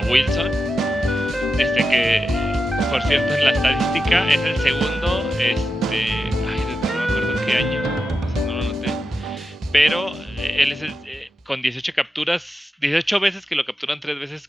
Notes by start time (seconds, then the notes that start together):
Already playing: E3 A3 C4 A4 C5
0.02 G#1, kick, closed hi-hat, high conga
0.27 G1 G2 D3 G3 B3 D4 G4 D5, kick, closed hi-hat, muted conga
0.53 kick, closed hi-hat
0.65 G1 E5, closed hi-hat
0.78 D2 B3 D4 G4 D5, snare, closed hi-hat, high conga
1.03 G2 B3 D4 G4, kick, closed hi-hat, low conga
1.07 B4
1.16 snare
1.28 G1, closed hi-hat, muted conga
1.33 C5
1.41 A#3 D4 G4
1.47 B3
1.53 kick, closed hi-hat, muted conga
1.58 D5
1.65 A1
1.78 G1 B3 D4 G4, snare, closed hi-hat, high conga
1.83 E5
1.91 closed hi-hat
2.03 G#1, closed hi-hat, high conga
2.28 G1 G2 B3 D4 F4, kick, closed hi-hat, muted conga
2.34 F5
2.54 kick, snare, closed hi-hat
2.67 G1, closed hi-hat
2.72 G5
2.78 D2 B3 D4 G4, snare, closed hi-hat, high conga
2.83 F5
3.04 G2 B3 D4 E4, kick, snare, closed hi-hat, low conga
3.09 D5
3.17 snare, low conga
3.29 closed hi-hat, muted conga
3.43 B3 D4 A4
3.55 G1 G4, kick, closed hi-hat, muted conga
3.80 A1 B3 D4 G4, snare, closed hi-hat, high conga
3.93 closed hi-hat
4.04 A1 A2 E3 A3 B3 C4 E4 A4, kick, crash, high conga
4.09 C4 A4
4.30 closed hi-hat, muted conga
4.34 C5
4.56 B4, kick, closed hi-hat, muted conga
4.68 A1, closed hi-hat
4.81 A1 C4 E4 A4, snare, closed hi-hat, high conga
5.06 E2 C4 E4 B4, kick, snare, closed hi-hat, low conga
5.10 C5
5.19 snare
5.31 A2, closed hi-hat, muted conga
5.45 C4 E4 G4
5.51 A4
5.56 kick, closed hi-hat, muted conga
5.69 A1
5.81 B1 C4 E4 A4, snare, closed hi-hat, high conga
5.95 closed hi-hat
6.07 A#1 A2 A4, closed hi-hat, high conga
6.31 A1 C4 E4 A4, kick, closed hi-hat, muted conga
6.36 A4
6.57 kick, snare, closed hi-hat
6.70 A1, closed hi-hat
6.82 E2 C4 E4 A4, snare, closed hi-hat, high conga
6.89 B4
7.08 A2 C4 E4 G4, kick, snare, closed hi-hat, low conga
7.22 snare, low conga
7.33 A2, snare, muted conga, low conga
7.38 C5
7.47 C4 E4 A4, snare
7.58 B1 E3 C4, high tom, muted conga
7.83 A1 C4 D4 E4 A4, mid tom, high conga
7.97 G3 E4, mid tom
8.09 A1, floor tom, high conga
8.22 B1, floor tom
8.34 G1 G2 D3 G3 B3 D4 G4 D5, kick, closed hi-hat, muted conga
8.61 D2, kick, snare, closed hi-hat
8.74 closed hi-hat
8.85 D2 B3 D4 G4, snare, closed hi-hat, high conga
9.12 G2, kick, snare, closed hi-hat, low conga
9.23 B3 D4 G4, snare
9.37 closed hi-hat, muted conga
9.62 E2, kick, closed hi-hat, muted conga
9.86 D2 B3 D4 G4 D5, snare, closed hi-hat, high conga
10.13 closed hi-hat, high conga
10.26 B1
10.37 G1 G2 B3 D4 G4 D5, kick, closed hi-hat, muted conga
10.63 D2, snare, closed hi-hat
10.87 D2 B3 D4 G4, snare, closed hi-hat, high conga
11.13 G2, kick, closed hi-hat, low conga
11.38 kick, closed hi-hat, muted conga
11.51 F3 D4
11.64 F2 A3 F4, closed hi-hat, muted conga
11.77 G3 E4
11.88 B3 D4 G4 D5, high conga
12.03 F3 D4
12.14 G#1, snare, high conga
12.28 snare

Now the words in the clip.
Wilson, este que, por cierto, en la estadística es el segundo, este, ay, desde no me acuerdo qué año, no lo noté, pero eh, él es el, eh, con 18 capturas, 18 veces que lo capturan tres veces,